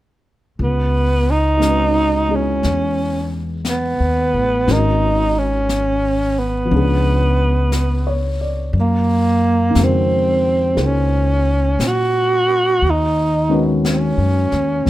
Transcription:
0.59 upright bass C#2, brush sweep
0.63 tenor saxophone B3
1.31 tenor saxophone D#4
1.57 grand piano G#3 D#4
1.62 grand piano C#4, brush sweep, snare, hi-hat pedal
1.68 grand piano B4
2.28 grand piano G#3 B3 E4 G#4
2.35 tenor saxophone C#4
2.63 upright bass E2, brush sweep, snare
3.65 brush sweep, snare, hi-hat pedal
3.70 tenor saxophone B3
4.00 upright bass D#2
4.34 upright bass A1
4.67 upright bass G#1, grand piano D#3 G#3 C#4 F#4 A#4, brush sweep, snare
4.72 tenor saxophone D#4
5.38 tenor saxophone C#4
5.69 brush sweep, snare, hi-hat pedal
6.39 tenor saxophone B3
6.65 grand piano F3 B3
6.70 upright bass C#2, grand piano C#4 D4, brush sweep
6.76 grand piano G#4
7.72 grand piano B4, brush sweep, snare, hi-hat pedal
8.07 grand piano C#5
8.41 grand piano D5
8.73 upright bass F#2, brush sweep
8.80 tenor saxophone A#3
9.70 grand piano D#3 G#3
9.75 upright bass F2, grand piano C#3 F#4, brush sweep, snare, hi-hat pedal
9.81 tenor saxophone C4, grand piano A#4
10.74 upright bass C#2, grand piano A#3 D#4 G#4 C5, brush sweep, snare
10.86 tenor saxophone C#4
11.79 upright bass A#2, brush sweep, snare, hi-hat pedal
11.87 tenor saxophone F#4
12.82 upright bass D#2, brush sweep
12.90 tenor saxophone D#4
13.49 grand piano D#3 G#3 C#4 F#4 B4
13.85 brush sweep, snare, hi-hat pedal
13.91 tenor saxophone C#4
14.18 upright bass F#2
14.52 upright bass D#2, snare
14.85 upright bass D2, grand piano F#3 B4, brush sweep, snare

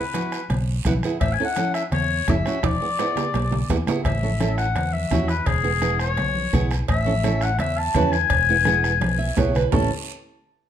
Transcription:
Already playing: oboe B4
0.14 nylon-string guitar B3 E4 F#4, bombo rim, cowbell, high conga, short guiro
0.32 bombo rim, short guiro
0.50 fingered electric bass B1, bombo rim, cowbell, high conga, low conga, long guiro
0.85 fingered electric bass B1, nylon-string guitar B3 E4 B4, bombo low, bombo rim, cowbell, high conga, low conga, short guiro
1.03 nylon-string guitar B3 E4 G#4, bombo rim, short guiro
1.20 fingered electric bass A1, oboe E5, bombo low, bombo rim, cowbell, long guiro
1.33 oboe G#5
1.40 nylon-string guitar C#4 E4 A4
1.45 oboe F#5
1.56 nylon-string guitar C#4 E4 A4, bombo rim, cowbell, high conga, short guiro
1.74 oboe E5, bombo rim, short guiro
1.92 fingered electric bass E2, oboe C#5, bombo rim, cowbell, high conga, low conga, long guiro
2.27 fingered electric bass F#1, nylon-string guitar C#4 E4 A4, oboe E5, bombo low, bombo rim, cowbell, high conga, low timbale, short guiro
2.46 nylon-string guitar C#4 E4 F#4, bombo rim, short guiro
2.63 fingered electric bass E1, oboe D5, bombo low, bombo rim, cowbell, high conga, high timbale, long guiro
2.81 nylon-string guitar B3 E4 G#4, high conga
2.99 nylon-string guitar B3 E4 G#4, bombo rim, cowbell, high timbale, short guiro
3.16 bombo rim, low conga, low timbale, short guiro
3.34 fingered electric bass B1, bombo rim, cowbell, low conga, low timbale, long guiro
3.51 low conga, low timbale
3.70 fingered electric bass E2, nylon-string guitar B3 E4 G#4, bombo low, bombo rim, cowbell, low timbale, short guiro
3.87 nylon-string guitar B3 E4 G#4, bombo rim, low conga, low timbale, short guiro
4.05 fingered electric bass A1, oboe E5, bombo low, bombo rim, cowbell, high conga, low conga, long guiro
4.23 nylon-string guitar C#4 E4 A4, high conga
4.40 nylon-string guitar C#4 E4 A4, bombo rim, high conga, short guiro
4.58 oboe F#5, bombo rim, short guiro
4.76 fingered electric bass E2, bombo rim, cowbell, high conga, low conga, long guiro
4.93 oboe E5, high conga
5.11 fingered electric bass E2, nylon-string guitar C#4 E4 F#4, bombo low, bombo rim, high conga, low timbale, short guiro
5.28 oboe B4, bombo rim, short guiro
5.46 fingered electric bass E1, oboe G#4, bombo low, bombo rim, cowbell, high conga, low conga, long guiro
5.63 nylon-string guitar B3 E4 G#4
5.81 nylon-string guitar B3 E4 G#4, bombo rim, high conga, short guiro
5.99 oboe C#5, bombo rim, short guiro
6.17 fingered electric bass B1, bombo rim, cowbell, high conga, low conga, long guiro
6.35 high conga
6.53 fingered electric bass B1, nylon-string guitar B3 E4 G#4, bombo low, bombo rim, high conga, low conga, short guiro
6.71 bombo rim, short guiro
6.88 fingered electric bass A1, oboe E5, bombo low, bombo rim, cowbell, high conga, long guiro
7.05 nylon-string guitar C#4 E4 A4, high conga
7.24 nylon-string guitar C#4 E4 A4, bombo rim, high conga, short guiro
7.41 oboe F#5, bombo rim, short guiro
7.59 fingered electric bass E2, oboe E5, bombo rim, cowbell, high conga, low conga, long guiro
7.78 oboe A5
7.94 fingered electric bass E2, nylon-string guitar C#4 E4 B4, bombo low, bombo rim, high conga, low conga, low timbale, short guiro
8.11 oboe G#5, bombo rim, short guiro
8.30 fingered electric bass E1, bombo low, bombo rim, cowbell, high conga, long guiro
8.49 nylon-string guitar B3 E4 G#4
8.65 nylon-string guitar B3 E4 G#4, bombo rim, high conga, short guiro
8.84 bombo rim, short guiro
9.01 fingered electric bass B1, bombo rim, cowbell, high conga, long guiro
9.19 nylon-string guitar E5
9.37 fingered electric bass B1, nylon-string guitar B3 E4 G#4 C#5, bombo low, bombo rim, low conga, low timbale, short guiro
9.54 nylon-string guitar B4, bombo rim, low conga, short guiro
9.72 fingered electric bass A1, nylon-string guitar C#4 E4 A4, oboe A5, bombo low, low conga, low timbale, long guiro

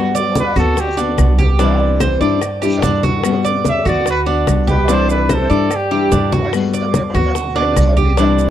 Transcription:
Already playing: upright bass G2, nylon-string guitar G3 B3 F#4, cuban tres F#4
0.15 cuban tres D5, high bongo, high conga, maracas
0.35 trumpet B4, high bongo, high conga, maracas
0.56 upright bass D2, nylon-string guitar B3 F#4, cuban tres F#4, trumpet A4, high bongo, high conga, low conga, claves, maracas
0.76 trumpet G4, muted nylon-string guitar stroke, high bongo, high conga, maracas
0.97 nylon-string guitar B3 F#4, cuban tres D4, high conga, maracas
1.18 upright bass C2, nylon-string guitar G3 B3 F#4, high bongo, low bongo, high conga, claves, maracas
1.38 cuban tres G4, high bongo, high conga, maracas
1.59 nylon-string guitar C3 E3 G3 D4 E4, cuban tres D4, high bongo, maracas
1.80 high bongo, high conga
2.00 cuban tres C5, high bongo, high conga, claves, maracas
2.21 upright bass G2, nylon-string guitar E3 G3 D4 E4, cuban tres D5, high conga, maracas
2.41 muted nylon-string guitar stroke, high bongo, high conga, claves, maracas
2.62 nylon-string guitar E3 G3 D4 E4, cuban tres G4, high bongo, high conga, maracas
2.82 upright bass G2, nylon-string guitar E3 G3 D4 E4, cuban tres D4, high bongo, low bongo, high conga, maracas
3.03 cuban tres F#4, high bongo, high conga, maracas
3.24 nylon-string guitar G3 B3 F#4, high bongo, high conga, claves, maracas
3.44 cuban tres D5, high bongo, high conga, maracas
3.64 high bongo, high conga, maracas
3.69 trumpet E5
3.85 upright bass D2, nylon-string guitar B3 F#4, cuban tres F#4, trumpet D5, high bongo, high conga, low conga, claves, maracas
4.06 muted nylon-string guitar stroke, high bongo, high conga, maracas
4.10 trumpet B4
4.26 nylon-string guitar B3 F#4, cuban tres D4, high conga
4.47 upright bass C2, nylon-string guitar G3 B3 F#4, high bongo, low bongo, high conga, claves, maracas
4.67 cuban tres G4, trumpet B4, high bongo, high conga, maracas
4.88 nylon-string guitar C3 E3 G3 D4 E4, cuban tres D4, trumpet C5, high bongo, high conga, maracas
5.09 trumpet B4, high bongo, high conga, maracas
5.29 cuban tres C5, high bongo, high conga, claves, maracas
5.34 trumpet A4
5.50 upright bass G2, nylon-string guitar E3 G3 D4 E4, cuban tres D5, high conga, maracas
5.70 muted nylon-string guitar stroke, high bongo, high conga, claves, maracas
5.76 trumpet G4
5.91 nylon-string guitar E3 G3 D4 E4, cuban tres G4, high bongo, high conga
6.11 upright bass G2, nylon-string guitar E3 G3 D4 E4, cuban tres D4, high bongo, high conga, maracas
6.32 cuban tres F#4, low bongo, high conga, maracas
6.53 nylon-string guitar G3 B3 F#4, high bongo, high conga, claves, maracas
6.73 cuban tres D5, high bongo, high conga, maracas
6.94 high bongo, high conga, maracas
7.14 upright bass D2, nylon-string guitar B3 F#4, cuban tres F#4, high bongo, high conga, low conga, claves, maracas
7.35 muted nylon-string guitar stroke, high bongo, high conga, maracas
7.56 nylon-string guitar B3 F#4, cuban tres D4, high conga
7.76 upright bass C2, nylon-string guitar G3 B3 F#4, high bongo, low bongo, high conga, claves, maracas
7.97 cuban tres G4, high bongo, high conga, maracas
8.17 nylon-string guitar C3 E3 G3 D4 E4, cuban tres D4, high bongo, high conga, maracas
8.38 high bongo, high conga, maracas

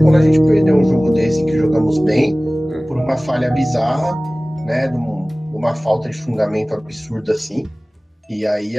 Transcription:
Already playing: grand piano D#2 A#2, french horn D#3
0.22 grand piano D#3
0.62 grand piano F#3
1.06 grand piano A#3
1.51 grand piano D#4
1.96 grand piano F#4
2.46 grand piano A#4
2.98 grand piano D#5
3.50 grand piano F#5
4.02 grand piano A#5

